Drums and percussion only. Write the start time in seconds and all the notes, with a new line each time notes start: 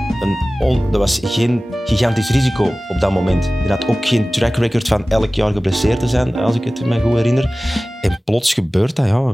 0.09 snare, hi-hat pedal, ride, shaker
0.29 shaker
0.41 kick, high conga, low conga, shaker
0.61 ride, shaker
0.73 kick, ride, shaker
0.94 shaker
1.06 kick, high conga, low conga, shaker
1.26 ride, shaker
1.37 snare, hi-hat pedal, ride, shaker
1.58 high conga, shaker
1.70 low conga, shaker
1.88 kick, ride, shaker
2.01 ride, shaker
2.20 high conga, shaker
2.33 kick, shaker
2.52 ride, high conga, shaker
2.64 snare, hi-hat pedal, ride, shaker
2.83 shaker
2.96 kick, low conga, shaker
3.15 snare, ride, shaker
3.28 ride, shaker
3.48 shaker
3.61 kick, high conga, low conga, shaker
3.80 ride, shaker
3.92 snare, hi-hat pedal, ride, shaker
4.13 high conga, shaker
4.25 low conga, shaker
4.43 kick, ride, shaker
4.56 ride, shaker
4.76 high conga, shaker
4.88 kick, shaker
5.07 ride, high conga, shaker
5.20 snare, hi-hat pedal, ride, shaker
5.39 shaker
5.52 low conga, shaker
5.71 snare, ride, shaker
5.83 kick, ride, shaker
6.04 shaker
6.16 kick, high conga, low conga, shaker
6.35 ride, shaker
6.48 snare, hi-hat pedal, ride, shaker
6.69 high conga, shaker
6.81 low conga, shaker
6.99 kick, ride, shaker
7.12 ride, shaker
7.32 high conga, shaker
7.44 kick, shaker
7.63 ride, high conga, shaker
7.75 snare, hi-hat pedal, ride, shaker
7.95 shaker
8.07 kick, low conga, shaker